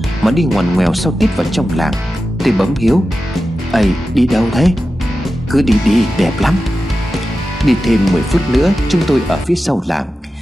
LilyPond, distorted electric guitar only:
\new Staff \with { instrumentName = "Distorted electric guitar" } { \clef bass \time 4/4 \key e \mixolydian \tempo 4 = 127 <a, fis a>8 <a, fis>8 <a, fis a>8 <a, fis>8 <a, fis>8 <a, fis a>8 <a, fis>8 <a, fis>8 | <a, e a>8 <a, e>8 <a, e a>8 <a, e>8 <a, e>8 <a, e a>8 <a, e>8 <e, b, e>8 | <e, b, e>8 <e, b,>8 <e, b, e>8 <e, b,>8 <e, b,>8 <e, b, e>8 <e, b,>8 <e, b,>8 | \key a \mixolydian <a, a cis' e' a'>2~ <a, a cis' e' a'>8 <a, a cis' e' a'>8 <a, a cis' e' a'>8 <g b d' b'>8~ |
<g b d' b'>4. <d d' fis' a'>2~ <d d' fis' a'>8 | }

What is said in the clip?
Mà đi ngoằn ngoèo sau tít vào trong làng. Tôi bấm Hiếu, Ây, đi đâu thế? Cứ đi đi, đẹp lắm. Đi thêm 10 phút nữa, Chúng tôi ở phía sau làng.